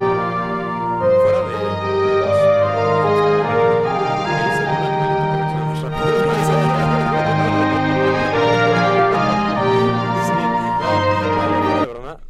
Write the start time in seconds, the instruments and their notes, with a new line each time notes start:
Already playing: double bass section A#1, cello section A#2, harp A#2 F3 F4, viola section G4, french horn section G4, violin section D5 G5, oboe D5, flute A#5
0.08 harp A#4
0.18 viola section F4, french horn section F4, harp D5, violin section F5, flute D6
0.28 harp F5
0.38 harp A#5
0.49 harp D6
0.60 harp A#5, flute C6
0.69 harp F5, flute A#5
0.80 harp A#4
0.90 harp F4
1.00 double bass section G1, cello section G2, harp G2, viola section C5, french horn section C5, oboe D#5, violin section C6
1.11 harp G3
1.21 double bass section G1, cello section G2, harp D#4
1.32 harp A#4
1.41 double bass section G1, cello section G2, viola section A#4, french horn section A#4, violin section D#5 A#5, harp D#5
1.52 french horn section G#4, viola section G#4, harp A#4, violin section G#5
1.62 double bass section G1, cello section G2, harp A#5
1.72 harp D#6
1.82 double bass section G1, cello section G2, viola section G4, french horn section G4, violin section G5, harp A#5
1.93 harp D#5
2.03 double bass section G1, cello section G2, harp A#4
2.13 harp D#4
2.23 double bass section G#1, harp G#2, cello section G#2, viola section D5, french horn section D5, flute F5, violin section D6
2.33 harp D#3
2.43 double bass section G#1, cello section G#2, harp D#4
2.54 harp C5
2.63 double bass section G#1, cello section G#2, viola section C5, french horn section C5, violin section F5 C6, harp F5
2.73 french horn section A#4, viola section A#4, harp D#5, violin section A#5
2.84 double bass section G#1, cello section G#2, harp C6
2.94 harp F6
3.03 double bass section G#1, cello section G#2, viola section G#4, french horn section G#4, violin section D#5 G#5, harp C6
3.14 harp D#5
3.24 double bass section G#1, cello section G#2, harp C5
3.34 harp D#4
3.44 double bass section A#1, cello section A#2, harp A#2, viola section A#4, french horn section A#4, violin section D5 A#5, oboe D5, flute F5
3.54 harp F3
3.64 double bass section A#1, cello section A#2, harp D4
3.75 harp A#4
3.84 double bass section C2, harp C3, cello section C3, viola section G#4, french horn section G#4, oboe D#5, violin section F5 G#5, flute G5
3.94 harp G3, viola section G4, french horn section G4, violin section G5
4.04 double bass section C2, cello section C3, harp C4, viola section D#4, french horn section D#4, violin section D#5
4.15 harp G4
4.25 double bass section D2, cello section D3, harp D3, viola section F4, french horn section F4, violin section F5, oboe G#5, flute A#5
4.35 harp G#3
4.45 double bass section D2, cello section D3, harp A#3, viola section G#4, french horn section G#4, violin section G#5
4.56 harp G#4
4.66 double bass section D#2, harp D#3, cello section D#3, viola section G4, french horn section G4, violin section D#5 G5, oboe G5, flute A#5
4.77 harp D#4
4.88 double bass section D#2, cello section D#3, harp A#3
4.98 harp G4
5.09 double bass section D#2, cello section G3, harp A#4
5.19 harp G4
5.30 double bass section D#2, harp G5
5.41 harp A#5
5.50 double bass section D#2, cello section F3, harp G5
5.61 cello section D#3, harp A#4
5.71 double bass section D#2, harp G4
5.82 harp A#3
5.92 double bass section D#2, harp D#3, violin section A#4 G5 A#5, viola section A#4, oboe D#5, flute G5
6.02 harp A#3, violin section D#5 A#5
6.12 harp D#4, violin section A#4 G5
6.23 harp G4, violin section D#5 A#5
6.33 double bass section D#2, french horn section G3 D#4, cello section A#3, viola section G#4, harp A#4, violin section A#4 G5 G#5
6.43 viola section G4, violin section D#5 G5 A#5, harp D#5
6.53 violin section A#4 G5, harp G5
6.64 violin section D#5 A#5, harp A#5
6.73 double bass section D#2, french horn section G3 D#4, viola section F4, violin section A#4 F5 G5, harp G5
6.83 harp D#5, violin section D#5 A#5
6.93 harp G4, violin section A#4 G5
7.04 harp D#4, violin section D#5 A#5
7.13 double bass section G#1, harp G#2, cello section G#3, viola section D#4, oboe C5, violin section D#5 G5
7.20 harp D#3, viola section F4
7.25 viola section D#4, violin section C5 G#5
7.34 harp D#4, violin section D#5 G5
7.43 harp G4, violin section C5 G#5
7.53 double bass section G#1, french horn section G3 C4, cello section C4, harp C5, violin section D#5 G5
7.63 violin section C5 G#5, harp D#5
7.74 violin section D#5 G5, harp G5
7.83 violin section C5 G#5, harp C6
7.93 double bass section G#1, french horn section G3 C4, cello section D#4, viola section G4, violin section D#5 G5, harp G5
8.03 violin section C5 G#5, harp D#5
8.13 harp G4, viola section G#4, violin section D#5 G5 G#5
8.24 harp D#4, violin section C5 G#5
8.33 double bass section A#1, harp A#2, cello section D4, viola section A#4, oboe D5, violin section D5 F5 A#5, flute F5
8.44 harp F3
8.54 harp D4
8.64 harp F4
8.73 cello section F3, french horn section F3 D4, viola section G#4, harp A#4, violin section G#5
8.84 viola section G4, harp D5, violin section G5
8.94 harp F5
9.04 harp A#5
9.14 double bass section C2, harp C3, french horn section G#3 D#4, cello section G#3, viola section F4, oboe D#5, violin section D#5 F5 G#5, flute G#5
9.25 harp G#3
9.35 harp C4
9.45 harp D#4, viola section D#4, violin section D#5
9.56 double bass section A#1, harp A#2, cello section A#3, viola section G4, oboe D5, violin section D5 G5 A#5, flute A#5
9.67 harp F3
9.77 harp D4
9.88 harp F4
9.92 viola section G4
9.98 french horn section A#3 D4, viola section F4, harp A#4, violin section D5 F5 A#5
10.09 harp D5
10.19 harp F5
10.29 harp A#5
10.39 french horn section A#3 D4, harp F5
10.50 harp D5
10.61 harp F4
10.71 harp D4
10.80 double bass section G1, harp G2, french horn section A#3 D#4, cello section D#4, viola section C5, oboe D#5, violin section C6
10.92 harp G3
11.02 harp D#4
11.12 harp G4
11.22 cello section D4, harp A#4, viola section A#4, violin section D#5 A#5
11.32 viola section G#4, harp D#5, violin section G#5
11.42 harp G5
11.53 harp A#5
11.63 viola section G4, violin section D#5 G5 A#5, harp G5
11.73 harp D#5